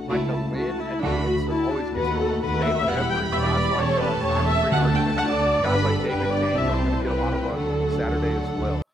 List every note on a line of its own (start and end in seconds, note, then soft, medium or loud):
0.00 1.79 A3 soft
0.00 0.10 F#5 soft
0.09 0.48 C#2 medium
0.09 0.49 C#2 medium
0.09 0.32 A3 medium
0.09 0.32 E4 soft
0.09 1.03 E4 medium
0.09 0.18 F#4 medium
0.09 0.55 A5 medium
0.32 0.40 E4 medium
0.56 0.79 F#4 medium
0.56 1.02 A5 medium
0.79 1.03 E4 medium
1.02 1.42 D2 medium
1.02 1.69 D3 medium
1.02 1.25 A3 medium
1.02 1.26 D4 medium
1.02 1.25 F#4 medium
1.02 2.88 F#4 medium
1.02 1.49 B5 medium
1.26 1.34 F#4 medium
1.49 1.72 E4 medium
1.49 1.96 A5 medium
1.72 1.96 D4 medium
1.95 2.37 D#2 medium
1.95 2.86 A3 medium
1.95 2.07 B3 soft
1.95 2.07 F#4 soft
1.95 2.18 B4 medium
1.95 2.42 F#5 medium
2.08 2.19 A3 soft
2.08 2.20 D#4 soft
2.19 2.31 B3 medium
2.19 2.31 F#4 medium
2.19 2.42 A4 medium
2.31 2.43 A3 medium
2.31 2.43 D#4 medium
2.42 2.83 D#2 medium
2.42 2.53 B3 medium
2.42 2.53 F#4 soft
2.42 2.65 B4 medium
2.42 2.88 F#5 medium
2.54 2.65 A3 soft
2.54 2.65 D#4 soft
2.64 2.76 B3 soft
2.64 2.76 F#4 medium
2.64 2.87 E5 loud
2.75 2.88 A3 medium
2.75 2.87 D#4 medium
2.86 3.28 E1 medium
2.86 3.29 E2 medium
2.86 3.80 G3 medium
2.86 2.98 B3 medium
2.86 2.98 G4 medium
2.86 4.68 G4 medium
2.86 3.11 F#5 medium
2.86 3.78 B5 medium
2.98 3.10 G3 medium
2.98 3.10 E4 medium
3.10 3.22 B3 medium
3.10 3.22 G4 medium
3.10 3.18 G5 medium
3.21 3.33 G3 medium
3.21 3.33 E4 medium
3.33 3.74 E1 medium
3.33 3.74 E2 medium
3.33 3.44 B3 medium
3.33 3.44 G4 medium
3.33 3.37 E5 loud
3.44 3.56 G3 medium
3.44 3.56 E4 medium
3.44 3.78 D5 loud
3.55 3.67 B3 medium
3.55 3.67 G4 medium
3.67 3.79 G3 medium
3.67 3.79 E4 medium
3.78 4.20 E1 medium
3.78 4.20 E2 medium
3.78 5.61 A3 medium
3.78 3.89 C#4 medium
3.78 3.90 G4 medium
3.78 4.02 C#5 loud
3.78 4.70 A5 medium
3.90 4.02 A3 medium
3.90 4.02 A4 medium
4.01 4.13 C#4 medium
4.01 4.13 G4 medium
4.01 4.25 B4 medium
4.13 4.25 A3 medium
4.13 4.25 A4 medium
4.24 4.66 E1 medium
4.24 4.66 E2 medium
4.24 4.36 C#4 medium
4.24 4.36 G4 medium
4.24 4.48 C#5 loud
4.36 4.48 A3 medium
4.36 4.48 A4 medium
4.47 4.60 C#4 medium
4.47 4.60 G4 medium
4.47 4.71 E5 loud
4.59 4.69 A3 medium
4.59 4.71 A4 medium
4.70 5.13 D2 medium
4.70 5.38 D3 medium
4.70 4.82 A3 medium
4.70 5.63 D4 medium
4.70 4.82 F#4 medium
4.70 4.80 F#5 loud
4.70 5.62 A5 medium
4.83 4.95 D4 medium
4.83 4.95 A4 medium
4.94 5.07 A3 medium
4.94 5.07 F#4 medium
4.94 5.03 G5 medium
5.06 5.18 D4 medium
5.06 5.18 A4 soft
5.18 5.59 D2 medium
5.18 5.30 A3 medium
5.18 5.30 F#4 medium
5.18 5.23 F#5 loud
5.29 5.41 D4 medium
5.29 5.42 A4 medium
5.29 5.64 D5 loud
5.41 5.53 A3 medium
5.41 5.53 F#4 medium
5.53 5.64 D4 medium
5.53 5.65 A4 medium
5.64 6.05 G1 medium
5.64 6.05 G2 medium
5.64 6.07 G3 medium
5.64 5.75 B3 medium
5.64 6.07 D4 medium
5.64 5.75 G4 medium
5.64 5.88 B4 loud
5.64 6.09 B5 medium
5.76 5.87 D4 soft
5.76 5.88 B4 soft
5.87 5.99 B3 medium
5.87 5.99 G4 medium
5.87 6.11 A4 medium
5.99 6.10 D4 soft
5.99 6.10 B4 soft
6.09 6.52 G1 medium
6.09 6.51 G2 medium
6.09 6.55 G3 medium
6.09 6.21 B3 medium
6.09 6.56 D4 medium
6.09 6.21 G4 soft
6.09 6.34 B4 medium
6.09 6.55 G5 medium
6.21 6.33 D4 medium
6.21 6.33 B4 soft
6.33 6.45 B3 medium
6.33 6.45 G4 medium
6.33 6.57 D5 medium
6.44 6.56 D4 soft
6.44 6.57 B4 medium
6.56 7.00 C2 medium
6.56 6.99 C3 medium
6.56 7.53 G3 medium
6.56 6.68 C4 medium
6.56 7.55 E4 medium
6.56 6.68 G4 medium
6.56 6.69 E5 medium
6.56 7.05 A5 medium
6.68 6.81 E4 medium
6.68 6.81 C5 soft
6.68 7.06 C5 medium
6.81 6.93 C4 soft
6.81 6.93 G4 soft
6.92 7.05 E4 soft
6.92 7.05 C5 soft
7.05 7.49 C2 medium
7.05 7.49 C3 medium
7.05 7.17 C4 soft
7.05 7.17 G4 soft
7.05 7.54 B4 medium
7.05 7.54 G5 medium
7.17 7.30 E4 soft
7.17 7.30 C5 soft
7.30 7.42 C4 soft
7.30 7.42 G4 soft
7.43 7.55 E4 soft
7.43 7.55 C5 soft
7.55 8.00 D2 medium
7.55 8.00 D3 medium
7.55 8.82 F#3 medium
7.55 7.67 A3 soft
7.55 8.82 D4 medium
7.55 7.67 F#4 soft
7.55 8.82 A4 medium
7.55 8.82 F#5 medium
7.68 7.81 D4 soft
7.68 7.81 A4 soft
7.81 7.94 A3 soft
7.81 7.94 F#4 soft
7.94 8.06 D4 soft
7.94 8.06 A4 soft
8.06 8.51 D2 medium
8.06 8.50 D3 medium
8.06 8.18 A3 soft
8.06 8.18 F#4 soft
8.19 8.31 D4 soft
8.19 8.32 A4 soft
8.31 8.44 A3 soft
8.31 8.44 F#4 soft
8.44 8.57 D4 soft
8.44 8.57 A4 soft
8.56 8.82 D2 medium
8.56 8.82 D3 soft
8.56 8.68 A3 soft
8.56 8.68 F#4 soft
8.69 8.82 D4 soft
8.69 8.82 A4 soft